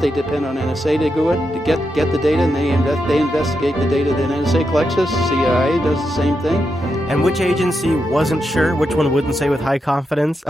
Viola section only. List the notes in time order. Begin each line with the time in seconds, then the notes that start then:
0.26 C4 A4
0.61 C4 A4
0.97 C4 A4
1.31 C4 A4
1.66 C4 A4
1.99 C4 A4
2.34 C4 A4
2.69 B3 G4
3.04 B3 G4
3.39 B3 G4
3.75 B3 G4
4.09 B3 G4
4.44 B3 G4
4.78 B3 G4
5.12 B3 G4
5.47 B3 G4
5.82 B3 G4
6.15 B3 G4
6.49 B3 G4
6.83 C4 G4
7.16 C4 G4
7.51 C4 G4
7.85 C4 G4
8.20 C4 G4
8.54 C4 G4
8.88 D4 F4
9.23 D4 F4
9.58 D4 F4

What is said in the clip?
They depend on NSA to go it, get get the data, and they invest they investigate the data that NSA collects. CIA does the same thing. And which agency wasn't sure? Which one wouldn't say with high confidence?